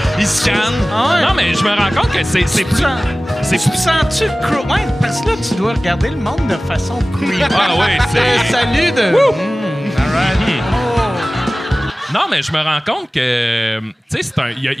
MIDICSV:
0, 0, Header, 1, 7, 480
1, 0, Start_track
1, 0, Tempo, 496278
1, 49, Time_signature, 4, 2, 24, 8
1, 11512, End_track
2, 0, Start_track
2, 0, Title_t, "Grand piano"
2, 0, Program_c, 0, 0
2, 59, Note_on_c, 0, 75, 105
2, 419, Note_on_c, 0, 71, 80
2, 425, Note_off_c, 0, 75, 0
2, 782, Note_on_c, 0, 73, 86
2, 786, Note_off_c, 0, 71, 0
2, 1023, Note_off_c, 0, 73, 0
2, 1028, Note_on_c, 0, 75, 86
2, 1467, Note_off_c, 0, 75, 0
2, 3184, Note_on_c, 0, 75, 72
2, 3301, Note_off_c, 0, 75, 0
2, 3314, Note_on_c, 0, 76, 78
2, 3423, Note_on_c, 0, 80, 83
2, 3426, Note_off_c, 0, 76, 0
2, 3529, Note_off_c, 0, 80, 0
2, 3547, Note_on_c, 0, 78, 83
2, 3786, Note_off_c, 0, 78, 0
2, 3790, Note_on_c, 0, 76, 86
2, 3904, Note_off_c, 0, 76, 0
2, 3904, Note_on_c, 0, 75, 92
2, 4145, Note_off_c, 0, 75, 0
2, 4148, Note_on_c, 0, 77, 116
2, 4631, Note_on_c, 0, 78, 92
2, 4634, Note_off_c, 0, 77, 0
2, 4866, Note_on_c, 0, 77, 104
2, 4869, Note_off_c, 0, 78, 0
2, 4971, Note_off_c, 0, 77, 0
2, 4989, Note_on_c, 0, 82, 99
2, 6142, Note_off_c, 0, 82, 0
2, 7264, Note_on_c, 0, 78, 101
2, 7375, Note_off_c, 0, 78, 0
2, 7390, Note_on_c, 0, 78, 87
2, 7504, Note_off_c, 0, 78, 0
2, 7512, Note_on_c, 0, 80, 111
2, 7625, Note_off_c, 0, 80, 0
2, 7648, Note_on_c, 0, 78, 90
2, 7753, Note_off_c, 0, 78, 0
2, 7772, Note_on_c, 0, 80, 110
2, 7864, Note_off_c, 0, 80, 0
2, 7893, Note_on_c, 0, 78, 96
2, 7985, Note_off_c, 0, 78, 0
2, 8006, Note_on_c, 0, 80, 114
2, 8102, Note_off_c, 0, 80, 0
2, 8123, Note_on_c, 0, 76, 79
2, 8354, Note_off_c, 0, 76, 0
2, 8360, Note_on_c, 0, 78, 96
2, 8469, Note_off_c, 0, 78, 0
2, 8478, Note_on_c, 0, 75, 91
2, 8588, Note_off_c, 0, 75, 0
2, 8594, Note_on_c, 0, 71, 74
2, 8705, Note_off_c, 0, 71, 0
2, 8712, Note_on_c, 0, 75, 92
2, 8825, Note_off_c, 0, 75, 0
2, 8835, Note_on_c, 0, 73, 84
2, 8946, Note_off_c, 0, 73, 0
2, 8955, Note_on_c, 0, 75, 97
2, 9004, Note_off_c, 0, 75, 0
2, 9075, Note_on_c, 0, 73, 93
2, 9292, Note_off_c, 0, 73, 0
2, 9306, Note_on_c, 0, 73, 81
2, 9633, Note_off_c, 0, 73, 0
2, 10384, Note_on_c, 0, 83, 82
2, 10618, Note_on_c, 0, 87, 95
2, 10623, Note_off_c, 0, 83, 0
2, 10860, Note_off_c, 0, 87, 0
2, 10860, Note_on_c, 0, 88, 103
2, 11322, Note_on_c, 0, 90, 107
2, 11347, Note_off_c, 0, 88, 0
2, 11512, Note_off_c, 0, 90, 0
2, 11512, End_track
3, 0, Start_track
3, 0, Title_t, "Tine electric piano"
3, 0, Program_c, 1, 4
3, 0, Control_c, 1, 64, 127
3, 36, Note_on_c, 1, 59, 73
3, 42, Note_on_c, 1, 63, 71
3, 44, Note_on_c, 1, 66, 61
3, 52, Note_on_c, 1, 70, 84
3, 60, Control_c, 1, 64, 0
3, 234, Control_c, 1, 64, 127
3, 372, Note_off_c, 1, 59, 0
3, 375, Note_off_c, 1, 63, 0
3, 376, Note_off_c, 1, 66, 0
3, 380, Note_off_c, 1, 70, 0
3, 399, Note_on_c, 1, 59, 75
3, 401, Note_on_c, 1, 63, 61
3, 409, Note_on_c, 1, 66, 66
3, 414, Note_on_c, 1, 70, 85
3, 624, Note_off_c, 1, 59, 0
3, 625, Note_off_c, 1, 63, 0
3, 629, Note_off_c, 1, 66, 0
3, 632, Note_off_c, 1, 70, 0
3, 640, Note_on_c, 1, 58, 56
3, 646, Note_on_c, 1, 66, 62
3, 648, Note_on_c, 1, 63, 59
3, 652, Note_on_c, 1, 70, 78
3, 700, Note_on_c, 1, 59, 73
3, 703, Note_off_c, 1, 58, 0
3, 1527, Note_off_c, 1, 66, 0
3, 1528, Note_off_c, 1, 63, 0
3, 1530, Note_off_c, 1, 70, 0
3, 1554, Note_off_c, 1, 59, 0
3, 1970, Note_on_c, 1, 59, 97
3, 1971, Note_on_c, 1, 63, 83
3, 1976, Note_on_c, 1, 66, 80
3, 1978, Note_on_c, 1, 68, 100
3, 1983, Control_c, 1, 64, 0
3, 2136, Control_c, 1, 64, 127
3, 2300, Note_off_c, 1, 59, 0
3, 2300, Note_off_c, 1, 63, 0
3, 2303, Note_off_c, 1, 66, 0
3, 2304, Note_off_c, 1, 68, 0
3, 2331, Note_on_c, 1, 59, 86
3, 2331, Note_on_c, 1, 63, 85
3, 2336, Note_on_c, 1, 66, 83
3, 2339, Note_on_c, 1, 68, 93
3, 3099, Note_off_c, 1, 59, 0
3, 3100, Note_off_c, 1, 63, 0
3, 3102, Note_off_c, 1, 66, 0
3, 3104, Note_off_c, 1, 68, 0
3, 3169, Note_on_c, 1, 59, 76
3, 3169, Note_on_c, 1, 63, 68
3, 3175, Note_on_c, 1, 66, 75
3, 3179, Note_on_c, 1, 68, 78
3, 3829, Note_off_c, 1, 59, 0
3, 3829, Note_off_c, 1, 63, 0
3, 3832, Note_off_c, 1, 66, 0
3, 3834, Note_off_c, 1, 68, 0
3, 3883, Note_on_c, 1, 59, 79
3, 3889, Note_on_c, 1, 63, 74
3, 3890, Note_on_c, 1, 65, 72
3, 3893, Note_on_c, 1, 70, 87
3, 3903, Control_c, 1, 64, 0
3, 4102, Control_c, 1, 64, 127
3, 4217, Note_off_c, 1, 59, 0
3, 4220, Note_off_c, 1, 63, 0
3, 4220, Note_off_c, 1, 65, 0
3, 4222, Note_off_c, 1, 70, 0
3, 4245, Note_on_c, 1, 59, 77
3, 4246, Note_on_c, 1, 63, 76
3, 4252, Note_on_c, 1, 70, 74
3, 4253, Note_on_c, 1, 65, 62
3, 4468, Note_off_c, 1, 59, 0
3, 4469, Note_off_c, 1, 63, 0
3, 4472, Note_off_c, 1, 65, 0
3, 4472, Note_off_c, 1, 70, 0
3, 4486, Note_on_c, 1, 63, 67
3, 4488, Note_on_c, 1, 59, 70
3, 4493, Note_on_c, 1, 65, 61
3, 4495, Note_on_c, 1, 70, 78
3, 5367, Note_off_c, 1, 63, 0
3, 5368, Note_off_c, 1, 59, 0
3, 5370, Note_off_c, 1, 65, 0
3, 5371, Note_off_c, 1, 70, 0
3, 5811, Note_on_c, 1, 61, 82
3, 5813, Note_on_c, 1, 64, 89
3, 5817, Note_on_c, 1, 68, 81
3, 5820, Note_on_c, 1, 70, 105
3, 5823, Control_c, 1, 64, 0
3, 5972, Control_c, 1, 64, 127
3, 6141, Note_off_c, 1, 61, 0
3, 6142, Note_off_c, 1, 64, 0
3, 6144, Note_off_c, 1, 68, 0
3, 6145, Note_off_c, 1, 70, 0
3, 6171, Note_on_c, 1, 64, 83
3, 6173, Note_on_c, 1, 61, 95
3, 6179, Note_on_c, 1, 68, 82
3, 6185, Note_on_c, 1, 70, 101
3, 6939, Note_off_c, 1, 64, 0
3, 6940, Note_off_c, 1, 61, 0
3, 6943, Note_off_c, 1, 68, 0
3, 6946, Note_off_c, 1, 70, 0
3, 7009, Note_on_c, 1, 61, 96
3, 7010, Note_on_c, 1, 64, 86
3, 7020, Note_on_c, 1, 68, 81
3, 7021, Note_on_c, 1, 70, 104
3, 7669, Note_off_c, 1, 61, 0
3, 7669, Note_off_c, 1, 64, 0
3, 7674, Note_off_c, 1, 68, 0
3, 7674, Note_off_c, 1, 70, 0
3, 7724, Note_on_c, 1, 59, 81
3, 7729, Note_on_c, 1, 63, 72
3, 7733, Note_on_c, 1, 66, 75
3, 7737, Note_on_c, 1, 70, 86
3, 7744, Control_c, 1, 64, 0
3, 7930, Control_c, 1, 64, 127
3, 8057, Note_off_c, 1, 59, 0
3, 8059, Note_off_c, 1, 63, 0
3, 8061, Note_off_c, 1, 66, 0
3, 8063, Note_off_c, 1, 70, 0
3, 8092, Note_on_c, 1, 59, 72
3, 8096, Note_on_c, 1, 63, 74
3, 8100, Note_on_c, 1, 66, 68
3, 8106, Note_on_c, 1, 70, 83
3, 8309, Note_off_c, 1, 59, 0
3, 8313, Note_off_c, 1, 63, 0
3, 8315, Note_off_c, 1, 66, 0
3, 8318, Note_off_c, 1, 70, 0
3, 8321, Note_on_c, 1, 59, 79
3, 8325, Note_on_c, 1, 63, 68
3, 8330, Note_on_c, 1, 66, 70
3, 8335, Note_on_c, 1, 70, 87
3, 8681, Note_off_c, 1, 63, 0
3, 8685, Note_off_c, 1, 59, 0
3, 8688, Note_on_c, 1, 47, 75
3, 8690, Note_off_c, 1, 66, 0
3, 8690, Note_on_c, 1, 61, 72
3, 8692, Note_on_c, 1, 63, 72
3, 8693, Note_off_c, 1, 70, 0
3, 8694, Note_on_c, 1, 68, 74
3, 8700, Note_on_c, 1, 69, 86
3, 8701, Control_c, 1, 64, 0
3, 8851, Control_c, 1, 64, 127
3, 9566, Note_off_c, 1, 47, 0
3, 9567, Note_off_c, 1, 61, 0
3, 9568, Note_off_c, 1, 63, 0
3, 9569, Note_off_c, 1, 68, 0
3, 9572, Note_off_c, 1, 69, 0
3, 9646, Note_on_c, 1, 61, 81
3, 9647, Note_on_c, 1, 64, 76
3, 9649, Note_on_c, 1, 66, 70
3, 9655, Note_on_c, 1, 69, 87
3, 9662, Control_c, 1, 64, 0
3, 9809, Control_c, 1, 64, 127
3, 9976, Note_off_c, 1, 61, 0
3, 9977, Note_off_c, 1, 64, 0
3, 9978, Note_off_c, 1, 66, 0
3, 9981, Note_off_c, 1, 69, 0
3, 10000, Note_on_c, 1, 61, 83
3, 10000, Note_on_c, 1, 64, 90
3, 10006, Note_on_c, 1, 66, 88
3, 10011, Note_on_c, 1, 69, 103
3, 10222, Note_off_c, 1, 61, 0
3, 10224, Note_off_c, 1, 64, 0
3, 10227, Note_off_c, 1, 66, 0
3, 10229, Note_off_c, 1, 69, 0
3, 10233, Note_on_c, 1, 61, 77
3, 10239, Note_on_c, 1, 64, 64
3, 10245, Note_on_c, 1, 69, 83
3, 10246, Note_on_c, 1, 66, 75
3, 10570, Note_off_c, 1, 61, 0
3, 10573, Note_off_c, 1, 64, 0
3, 10576, Note_off_c, 1, 66, 0
3, 10576, Note_off_c, 1, 69, 0
3, 10596, Note_on_c, 1, 61, 72
3, 10602, Note_on_c, 1, 64, 75
3, 10604, Note_on_c, 1, 66, 76
3, 10608, Note_on_c, 1, 69, 86
3, 10931, Note_off_c, 1, 61, 0
3, 10934, Note_off_c, 1, 64, 0
3, 10935, Note_off_c, 1, 66, 0
3, 10937, Note_off_c, 1, 69, 0
3, 10960, Note_on_c, 1, 61, 85
3, 10967, Note_on_c, 1, 64, 68
3, 10970, Note_on_c, 1, 66, 79
3, 10971, Note_on_c, 1, 69, 87
3, 11293, Note_off_c, 1, 61, 0
3, 11296, Note_off_c, 1, 64, 0
3, 11297, Note_off_c, 1, 66, 0
3, 11298, Note_off_c, 1, 69, 0
3, 11320, Note_on_c, 1, 63, 84
3, 11323, Note_on_c, 1, 64, 70
3, 11326, Note_on_c, 1, 68, 69
3, 11329, Note_on_c, 1, 70, 68
3, 11337, Control_c, 1, 64, 0
3, 11386, Note_off_c, 1, 70, 0
3, 11387, Note_on_c, 1, 71, 80
3, 11485, Control_c, 1, 64, 127
3, 11512, Note_off_c, 1, 63, 0
3, 11512, Note_off_c, 1, 64, 0
3, 11512, Note_off_c, 1, 68, 0
3, 11512, Note_off_c, 1, 71, 0
3, 11512, End_track
4, 0, Start_track
4, 0, Title_t, "Analog synth pad"
4, 0, Program_c, 2, 89
4, 0, Note_on_c, 2, 56, 85
4, 0, Note_on_c, 2, 66, 94
4, 51, Note_on_c, 2, 59, 77
4, 54, Note_on_c, 2, 51, 87
4, 1953, Note_off_c, 2, 59, 0
4, 1954, Note_off_c, 2, 51, 0
4, 1965, Note_on_c, 2, 63, 79
4, 1966, Note_on_c, 2, 52, 90
4, 3852, Note_off_c, 2, 56, 0
4, 3853, Note_off_c, 2, 66, 0
4, 3870, Note_off_c, 2, 52, 0
4, 3870, Note_off_c, 2, 63, 0
4, 3890, Note_on_c, 2, 51, 94
4, 3890, Note_on_c, 2, 65, 101
4, 3891, Note_on_c, 2, 59, 79
4, 3895, Note_on_c, 2, 70, 79
4, 5792, Note_off_c, 2, 51, 0
4, 5792, Note_off_c, 2, 65, 0
4, 5793, Note_off_c, 2, 59, 0
4, 5802, Note_on_c, 2, 66, 106
4, 5803, Note_on_c, 2, 52, 93
4, 5806, Note_on_c, 2, 54, 83
4, 7694, Note_off_c, 2, 70, 0
4, 7708, Note_off_c, 2, 52, 0
4, 7737, Note_on_c, 2, 59, 83
4, 7739, Note_on_c, 2, 51, 86
4, 8657, Note_off_c, 2, 66, 0
4, 8684, Note_off_c, 2, 59, 0
4, 8685, Note_off_c, 2, 51, 0
4, 8690, Note_on_c, 2, 49, 83
4, 8693, Note_on_c, 2, 63, 87
4, 8695, Note_on_c, 2, 57, 70
4, 9609, Note_off_c, 2, 54, 0
4, 9638, Note_off_c, 2, 57, 0
4, 9640, Note_off_c, 2, 49, 0
4, 9641, Note_off_c, 2, 63, 0
4, 9648, Note_on_c, 2, 52, 91
4, 9650, Note_on_c, 2, 57, 87
4, 9652, Note_on_c, 2, 59, 86
4, 9653, Note_on_c, 2, 66, 100
4, 11309, Note_off_c, 2, 52, 0
4, 11311, Note_off_c, 2, 57, 0
4, 11312, Note_off_c, 2, 66, 0
4, 11319, Note_on_c, 2, 56, 78
4, 11324, Note_on_c, 2, 49, 73
4, 11324, Note_on_c, 2, 52, 80
4, 11512, Note_off_c, 2, 49, 0
4, 11512, Note_off_c, 2, 52, 0
4, 11512, Note_off_c, 2, 56, 0
4, 11512, Note_off_c, 2, 59, 0
4, 11512, End_track
5, 0, Start_track
5, 0, Title_t, "Fretless electric bass"
5, 0, Program_c, 3, 35
5, 47, Note_on_c, 3, 32, 94
5, 330, Note_off_c, 3, 32, 0
5, 410, Note_on_c, 3, 34, 77
5, 504, Note_off_c, 3, 34, 0
5, 655, Note_on_c, 3, 32, 90
5, 747, Note_off_c, 3, 32, 0
5, 768, Note_on_c, 3, 44, 100
5, 956, Note_off_c, 3, 44, 0
5, 1013, Note_on_c, 3, 44, 105
5, 1200, Note_off_c, 3, 44, 0
5, 1367, Note_on_c, 3, 40, 78
5, 1462, Note_off_c, 3, 40, 0
5, 1728, Note_on_c, 3, 30, 82
5, 1917, Note_off_c, 3, 30, 0
5, 1970, Note_on_c, 3, 28, 99
5, 2252, Note_off_c, 3, 28, 0
5, 2332, Note_on_c, 3, 30, 80
5, 2426, Note_off_c, 3, 30, 0
5, 2563, Note_on_c, 3, 28, 96
5, 2660, Note_off_c, 3, 28, 0
5, 2692, Note_on_c, 3, 40, 101
5, 2880, Note_off_c, 3, 40, 0
5, 2932, Note_on_c, 3, 40, 114
5, 3119, Note_off_c, 3, 40, 0
5, 3292, Note_on_c, 3, 37, 76
5, 3386, Note_off_c, 3, 37, 0
5, 3653, Note_on_c, 3, 35, 89
5, 3840, Note_off_c, 3, 35, 0
5, 3891, Note_on_c, 3, 37, 108
5, 4173, Note_off_c, 3, 37, 0
5, 4255, Note_on_c, 3, 39, 84
5, 4348, Note_off_c, 3, 39, 0
5, 4493, Note_on_c, 3, 37, 98
5, 4586, Note_off_c, 3, 37, 0
5, 4611, Note_on_c, 3, 49, 96
5, 4799, Note_off_c, 3, 49, 0
5, 4856, Note_on_c, 3, 49, 107
5, 5042, Note_off_c, 3, 49, 0
5, 5214, Note_on_c, 3, 46, 83
5, 5307, Note_off_c, 3, 46, 0
5, 5455, Note_on_c, 3, 49, 102
5, 5547, Note_off_c, 3, 49, 0
5, 5691, Note_on_c, 3, 37, 88
5, 5785, Note_off_c, 3, 37, 0
5, 5812, Note_on_c, 3, 30, 89
5, 6093, Note_off_c, 3, 30, 0
5, 6174, Note_on_c, 3, 32, 77
5, 6267, Note_off_c, 3, 32, 0
5, 6410, Note_on_c, 3, 30, 100
5, 6505, Note_off_c, 3, 30, 0
5, 6533, Note_on_c, 3, 42, 92
5, 6720, Note_off_c, 3, 42, 0
5, 6778, Note_on_c, 3, 42, 107
5, 6963, Note_off_c, 3, 42, 0
5, 7136, Note_on_c, 3, 39, 83
5, 7228, Note_off_c, 3, 39, 0
5, 7496, Note_on_c, 3, 30, 89
5, 7682, Note_off_c, 3, 30, 0
5, 7736, Note_on_c, 3, 32, 107
5, 8015, Note_off_c, 3, 32, 0
5, 8098, Note_on_c, 3, 34, 78
5, 8189, Note_off_c, 3, 34, 0
5, 8336, Note_on_c, 3, 32, 106
5, 8428, Note_off_c, 3, 32, 0
5, 8451, Note_on_c, 3, 44, 95
5, 8639, Note_off_c, 3, 44, 0
5, 9652, Note_on_c, 3, 35, 102
5, 10008, Note_off_c, 3, 35, 0
5, 10008, Note_on_c, 3, 37, 85
5, 10102, Note_off_c, 3, 37, 0
5, 10253, Note_on_c, 3, 35, 97
5, 10345, Note_off_c, 3, 35, 0
5, 10372, Note_on_c, 3, 47, 104
5, 10558, Note_off_c, 3, 47, 0
5, 10612, Note_on_c, 3, 47, 120
5, 10798, Note_off_c, 3, 47, 0
5, 10973, Note_on_c, 3, 35, 77
5, 11065, Note_off_c, 3, 35, 0
5, 11331, Note_on_c, 3, 37, 99
5, 11512, Note_off_c, 3, 37, 0
5, 11512, End_track
6, 0, Start_track
6, 0, Title_t, "Muted fretless electric bass strokes"
6, 5336, Note_on_c, 9, 29, 47
6, 5433, Note_off_c, 9, 29, 0
6, 11512, End_track
7, 0, Start_track
7, 0, Title_t, "Drums"
7, 42, Note_on_c, 9, 42, 97
7, 47, Note_on_c, 9, 36, 110
7, 139, Note_off_c, 9, 42, 0
7, 143, Note_off_c, 9, 36, 0
7, 290, Note_on_c, 9, 42, 65
7, 387, Note_off_c, 9, 42, 0
7, 413, Note_on_c, 9, 38, 36
7, 509, Note_off_c, 9, 38, 0
7, 526, Note_on_c, 9, 42, 83
7, 531, Note_on_c, 9, 38, 126
7, 623, Note_off_c, 9, 42, 0
7, 628, Note_off_c, 9, 38, 0
7, 764, Note_on_c, 9, 46, 73
7, 768, Note_on_c, 9, 36, 89
7, 860, Note_off_c, 9, 46, 0
7, 865, Note_off_c, 9, 36, 0
7, 1012, Note_on_c, 9, 42, 84
7, 1109, Note_off_c, 9, 42, 0
7, 1250, Note_on_c, 9, 36, 94
7, 1255, Note_on_c, 9, 42, 64
7, 1347, Note_off_c, 9, 36, 0
7, 1351, Note_off_c, 9, 42, 0
7, 1496, Note_on_c, 9, 38, 69
7, 1593, Note_off_c, 9, 38, 0
7, 1731, Note_on_c, 9, 38, 90
7, 1828, Note_off_c, 9, 38, 0
7, 1854, Note_on_c, 9, 38, 94
7, 1950, Note_off_c, 9, 38, 0
7, 1967, Note_on_c, 9, 49, 75
7, 1970, Note_on_c, 9, 36, 125
7, 2064, Note_off_c, 9, 49, 0
7, 2066, Note_off_c, 9, 36, 0
7, 2214, Note_on_c, 9, 42, 70
7, 2311, Note_off_c, 9, 42, 0
7, 2331, Note_on_c, 9, 36, 95
7, 2333, Note_on_c, 9, 38, 31
7, 2428, Note_off_c, 9, 36, 0
7, 2430, Note_off_c, 9, 38, 0
7, 2457, Note_on_c, 9, 42, 79
7, 2462, Note_on_c, 9, 38, 117
7, 2554, Note_off_c, 9, 42, 0
7, 2559, Note_off_c, 9, 38, 0
7, 2688, Note_on_c, 9, 46, 74
7, 2690, Note_on_c, 9, 36, 88
7, 2785, Note_off_c, 9, 46, 0
7, 2786, Note_off_c, 9, 36, 0
7, 2932, Note_on_c, 9, 36, 95
7, 2933, Note_on_c, 9, 42, 78
7, 3028, Note_off_c, 9, 36, 0
7, 3029, Note_off_c, 9, 42, 0
7, 3179, Note_on_c, 9, 42, 75
7, 3275, Note_off_c, 9, 42, 0
7, 3414, Note_on_c, 9, 42, 98
7, 3419, Note_on_c, 9, 38, 126
7, 3510, Note_off_c, 9, 42, 0
7, 3516, Note_off_c, 9, 38, 0
7, 3656, Note_on_c, 9, 42, 69
7, 3753, Note_off_c, 9, 42, 0
7, 3890, Note_on_c, 9, 36, 116
7, 3891, Note_on_c, 9, 42, 88
7, 3987, Note_off_c, 9, 36, 0
7, 3988, Note_off_c, 9, 42, 0
7, 4130, Note_on_c, 9, 42, 68
7, 4227, Note_off_c, 9, 42, 0
7, 4255, Note_on_c, 9, 38, 34
7, 4351, Note_off_c, 9, 38, 0
7, 4372, Note_on_c, 9, 42, 86
7, 4377, Note_on_c, 9, 38, 120
7, 4469, Note_off_c, 9, 42, 0
7, 4474, Note_off_c, 9, 38, 0
7, 4607, Note_on_c, 9, 46, 66
7, 4610, Note_on_c, 9, 36, 93
7, 4704, Note_off_c, 9, 46, 0
7, 4706, Note_off_c, 9, 36, 0
7, 4731, Note_on_c, 9, 36, 92
7, 4828, Note_off_c, 9, 36, 0
7, 4856, Note_on_c, 9, 42, 82
7, 4952, Note_off_c, 9, 42, 0
7, 5090, Note_on_c, 9, 36, 95
7, 5100, Note_on_c, 9, 42, 77
7, 5187, Note_off_c, 9, 36, 0
7, 5196, Note_off_c, 9, 42, 0
7, 5327, Note_on_c, 9, 42, 97
7, 5333, Note_on_c, 9, 38, 127
7, 5424, Note_off_c, 9, 42, 0
7, 5429, Note_off_c, 9, 38, 0
7, 5456, Note_on_c, 9, 38, 39
7, 5553, Note_off_c, 9, 38, 0
7, 5571, Note_on_c, 9, 42, 75
7, 5573, Note_on_c, 9, 36, 93
7, 5668, Note_off_c, 9, 42, 0
7, 5670, Note_off_c, 9, 36, 0
7, 5810, Note_on_c, 9, 42, 86
7, 5811, Note_on_c, 9, 36, 125
7, 5906, Note_off_c, 9, 42, 0
7, 5908, Note_off_c, 9, 36, 0
7, 6055, Note_on_c, 9, 42, 76
7, 6152, Note_off_c, 9, 42, 0
7, 6173, Note_on_c, 9, 36, 100
7, 6176, Note_on_c, 9, 38, 33
7, 6270, Note_off_c, 9, 36, 0
7, 6273, Note_off_c, 9, 38, 0
7, 6294, Note_on_c, 9, 42, 93
7, 6299, Note_on_c, 9, 38, 118
7, 6391, Note_off_c, 9, 42, 0
7, 6396, Note_off_c, 9, 38, 0
7, 6533, Note_on_c, 9, 36, 78
7, 6534, Note_on_c, 9, 46, 74
7, 6630, Note_off_c, 9, 36, 0
7, 6630, Note_off_c, 9, 46, 0
7, 6777, Note_on_c, 9, 36, 105
7, 6779, Note_on_c, 9, 42, 75
7, 6874, Note_off_c, 9, 36, 0
7, 6876, Note_off_c, 9, 42, 0
7, 7024, Note_on_c, 9, 42, 80
7, 7120, Note_off_c, 9, 42, 0
7, 7253, Note_on_c, 9, 42, 104
7, 7258, Note_on_c, 9, 38, 124
7, 7350, Note_off_c, 9, 42, 0
7, 7355, Note_off_c, 9, 38, 0
7, 7501, Note_on_c, 9, 42, 71
7, 7598, Note_off_c, 9, 42, 0
7, 7736, Note_on_c, 9, 36, 112
7, 7737, Note_on_c, 9, 42, 95
7, 7832, Note_off_c, 9, 36, 0
7, 7833, Note_off_c, 9, 42, 0
7, 7978, Note_on_c, 9, 42, 67
7, 8074, Note_off_c, 9, 42, 0
7, 8099, Note_on_c, 9, 38, 33
7, 8196, Note_off_c, 9, 38, 0
7, 8214, Note_on_c, 9, 42, 88
7, 8219, Note_on_c, 9, 38, 117
7, 8310, Note_off_c, 9, 42, 0
7, 8315, Note_off_c, 9, 38, 0
7, 8449, Note_on_c, 9, 46, 68
7, 8451, Note_on_c, 9, 36, 80
7, 8545, Note_off_c, 9, 46, 0
7, 8547, Note_off_c, 9, 36, 0
7, 9652, Note_on_c, 9, 36, 120
7, 9653, Note_on_c, 9, 57, 112
7, 9749, Note_off_c, 9, 36, 0
7, 9750, Note_off_c, 9, 57, 0
7, 9890, Note_on_c, 9, 42, 73
7, 9986, Note_off_c, 9, 42, 0
7, 10007, Note_on_c, 9, 38, 37
7, 10009, Note_on_c, 9, 36, 108
7, 10104, Note_off_c, 9, 38, 0
7, 10106, Note_off_c, 9, 36, 0
7, 10127, Note_on_c, 9, 42, 90
7, 10132, Note_on_c, 9, 38, 118
7, 10224, Note_off_c, 9, 42, 0
7, 10229, Note_off_c, 9, 38, 0
7, 10366, Note_on_c, 9, 46, 74
7, 10368, Note_on_c, 9, 36, 90
7, 10463, Note_off_c, 9, 46, 0
7, 10465, Note_off_c, 9, 36, 0
7, 10607, Note_on_c, 9, 42, 87
7, 10610, Note_on_c, 9, 36, 99
7, 10704, Note_off_c, 9, 42, 0
7, 10707, Note_off_c, 9, 36, 0
7, 10853, Note_on_c, 9, 42, 82
7, 10950, Note_off_c, 9, 42, 0
7, 11091, Note_on_c, 9, 42, 99
7, 11096, Note_on_c, 9, 38, 127
7, 11188, Note_off_c, 9, 42, 0
7, 11193, Note_off_c, 9, 38, 0
7, 11217, Note_on_c, 9, 38, 39
7, 11314, Note_off_c, 9, 38, 0
7, 11329, Note_on_c, 9, 36, 117
7, 11330, Note_on_c, 9, 42, 73
7, 11426, Note_off_c, 9, 36, 0
7, 11427, Note_off_c, 9, 42, 0
7, 11512, End_track
0, 0, End_of_file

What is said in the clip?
Il scanne. Ah ouais? Non, mais je me rends compte que c'est, c'est Tu plus. sens- C'est Tu plus. sens-tu... cru- Ouais, parce que là, tu dois regarder le monde de façon creepy. Ah oui, c'est. salut de... Mm, all right. Oh. Non, mais je me rends compte que, tu sais, c'est un- il y, a- il